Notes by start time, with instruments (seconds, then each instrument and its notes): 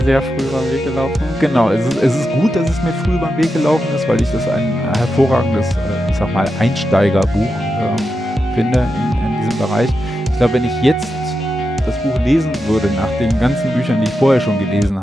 Already playing: ambient pad D#2 D#3 C#4 F#4, clean electric guitar A#3 F#4, soft synth lead C5
0.01 clean electric guitar C#4, kick
0.21 clean electric guitar A#3
0.39 soft synth lead A#4, snare, ride, tambourine
0.58 clean electric guitar A#3
0.77 clean electric guitar C#4
0.97 clean electric guitar A#3
1.15 ambient pad C#3 A#3 D#4 F4, clean electric guitar F3, soft synth lead C#5, kick, ride
1.35 clean electric guitar A#3
1.54 clean electric guitar D#4
1.73 clean electric guitar A#3
1.91 clean electric guitar D#4, snare, ride, tambourine
1.95 soft synth lead D#5
2.11 clean electric guitar A#3
2.30 clean electric guitar D#4
2.48 clean electric guitar A#3
2.67 clean electric guitar F3, kick, ride
2.71 soft synth lead F5
2.86 clean electric guitar A#3
3.05 clean electric guitar D#4, kick
3.24 clean electric guitar A#3
3.43 clean electric guitar D#4, soft synth lead C#5, snare, ride, tambourine
3.62 clean electric guitar A#3
3.81 clean electric guitar D#4
4.00 clean electric guitar A#3
4.19 ambient pad F#2, clean electric guitar F3, soft synth lead D#5, kick, ride
4.38 clean electric guitar A#3
4.58 clean electric guitar C#4
4.76 clean electric guitar A#3
4.95 clean electric guitar C#4, snare, ride, tambourine
4.99 soft synth lead C#5
5.14 clean electric guitar A#3
5.34 clean electric guitar C#4
5.52 clean electric guitar A#3
5.71 clean electric guitar F3, soft synth lead D#5, kick, ride
5.89 clean electric guitar A#3
6.09 clean electric guitar C#4, kick
6.27 clean electric guitar A#3
6.46 clean electric guitar C#4, soft synth lead C#5, snare, ride, tambourine
6.65 clean electric guitar A#3
6.84 clean electric guitar C#4
7.03 clean electric guitar A#3
7.22 ambient pad G#2 D#3 C4 F#4, clean electric guitar D#3, soft synth lead F5, kick, ride
7.41 clean electric guitar G#3
7.60 clean electric guitar C4
7.79 clean electric guitar G#3
7.98 clean electric guitar C4, soft synth lead F#5, snare, ride, tambourine
8.18 clean electric guitar G#3
8.37 clean electric guitar C4, kick
8.56 clean electric guitar G#3
8.74 clean electric guitar D#3, soft synth lead G#5, kick, ride
8.94 clean electric guitar G#3
9.12 clean electric guitar C4, kick
9.32 clean electric guitar G#3
9.51 clean electric guitar C4, snare, ride, tambourine
9.70 clean electric guitar G#3
9.89 clean electric guitar C4, kick
10.07 clean electric guitar G#3
10.26 ambient pad D#2 C#4, clean electric guitar A#3, soft synth lead F#5, kick, ride
10.45 clean electric guitar A#3
10.64 clean electric guitar C#4
10.84 clean electric guitar A#3
11.02 clean electric guitar C#4, snare, ride, tambourine
11.21 clean electric guitar A#3
11.40 clean electric guitar C#4, soft synth lead F#5
11.59 clean electric guitar A#3
11.78 clean electric guitar A#3, soft synth lead D#5, kick, ride
11.97 clean electric guitar A#3
12.16 clean electric guitar C#4, kick
12.35 clean electric guitar A#3
12.54 clean electric guitar C#4, soft synth lead C#5, snare, ride, tambourine
12.74 clean electric guitar A#3
12.92 clean electric guitar C#4
13.11 clean electric guitar A#3
13.30 ambient pad C#3 A#3 D#4 F4, clean electric guitar F3, soft synth lead D#5, kick, ride
13.49 clean electric guitar A#3
13.68 clean electric guitar D#4
13.87 clean electric guitar A#3
14.06 clean electric guitar D#4, snare, ride, tambourine
14.25 clean electric guitar A#3
14.44 clean electric guitar D#4
14.63 clean electric guitar A#3
14.82 clean electric guitar F3, soft synth lead C#5, kick, ride